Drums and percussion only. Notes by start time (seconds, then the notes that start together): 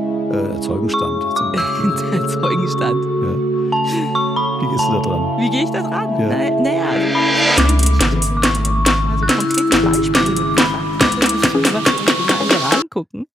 7.58 snare, closed hi-hat
7.69 closed hi-hat
7.79 closed hi-hat
7.83 closed hi-hat
7.86 closed hi-hat
8.01 snare, closed hi-hat
8.22 open hi-hat
8.43 snare, closed hi-hat
8.55 closed hi-hat
8.65 closed hi-hat
8.86 snare, closed hi-hat
9.29 snare, closed hi-hat
9.40 closed hi-hat
9.51 closed hi-hat
9.54 closed hi-hat
9.58 closed hi-hat
9.72 snare, closed hi-hat
9.93 open hi-hat
10.15 snare, closed hi-hat
10.26 closed hi-hat
10.36 closed hi-hat
10.58 snare, closed hi-hat
11.01 kick, snare, closed hi-hat
11.12 closed hi-hat
11.22 snare, closed hi-hat
11.26 closed hi-hat
11.29 closed hi-hat
11.43 kick, snare, closed hi-hat
11.65 snare, open hi-hat
11.86 kick, snare, closed hi-hat
11.98 closed hi-hat
12.08 snare, closed hi-hat
12.29 kick, snare, closed hi-hat
12.51 snare
12.72 kick, snare, closed hi-hat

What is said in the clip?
Äh, Zeugenstand zum Beispiel. der Zeugenstand. Ja. Wie gehst du da dran? Wie gehe ich da dran? Ja. Na, naja, also ich, es wäre schön, wenn ich natürlich ein, ähm, mal so ein konkretes Beispiel mitgebracht hätte, was, was wir uns gemeinsam angucken.